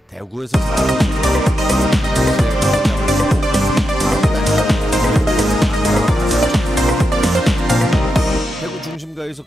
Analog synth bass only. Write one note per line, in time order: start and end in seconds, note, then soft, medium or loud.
0.77 0.93 C2 loud
1.23 1.39 C2 loud
1.70 1.85 C2 medium
2.16 2.32 C2 loud
2.62 2.78 G1 loud
3.08 3.24 G1 loud
3.54 3.70 G1 medium
4.00 4.16 G1 loud
4.47 4.62 G#1 loud
4.93 5.09 G#1 loud
5.39 5.55 G#1 medium
5.85 6.01 G#1 loud
6.31 6.47 A#1 loud
6.77 6.93 A#1 loud
7.23 7.39 F2 medium
7.70 7.85 A#2 medium
7.93 8.06 C2 loud
8.16 8.37 C2 loud